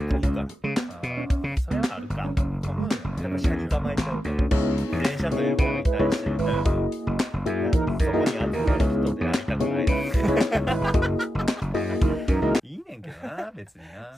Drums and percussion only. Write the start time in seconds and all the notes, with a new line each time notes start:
0.11 kick
0.23 kick, closed hi-hat
0.49 closed hi-hat
0.77 snare, clap, closed hi-hat
0.91 closed hi-hat
1.04 closed hi-hat
1.30 kick, closed hi-hat
1.57 kick, closed hi-hat
1.71 closed hi-hat
1.84 snare, clap, closed hi-hat
2.10 closed hi-hat
2.37 kick, closed hi-hat
2.63 closed hi-hat
2.91 snare, clap, closed hi-hat
3.17 closed hi-hat
3.44 kick, closed hi-hat
3.71 kick, closed hi-hat
3.98 snare, clap, closed hi-hat
4.24 closed hi-hat
4.39 kick
4.51 kick, crash
4.78 closed hi-hat
5.05 snare, clap, closed hi-hat
5.19 closed hi-hat
5.32 closed hi-hat
5.59 kick, closed hi-hat
5.85 kick, closed hi-hat
6.12 snare, clap, closed hi-hat
6.39 open hi-hat
6.66 kick, closed hi-hat
6.92 closed hi-hat
7.19 snare, clap, closed hi-hat
7.46 closed hi-hat
7.73 kick, closed hi-hat
8.00 kick, closed hi-hat
8.27 snare, clap, closed hi-hat
8.54 open hi-hat
8.68 kick
8.80 kick, closed hi-hat
9.07 closed hi-hat
9.34 snare, clap, closed hi-hat
9.61 closed hi-hat
9.87 kick, closed hi-hat
10.14 kick, closed hi-hat
10.28 closed hi-hat
10.41 snare, clap, closed hi-hat
10.68 open hi-hat
10.94 kick, closed hi-hat
11.21 closed hi-hat
11.48 snare, clap, closed hi-hat
11.62 closed hi-hat
11.75 open hi-hat
12.02 kick, closed hi-hat
12.28 kick, closed hi-hat
12.55 snare, clap, closed hi-hat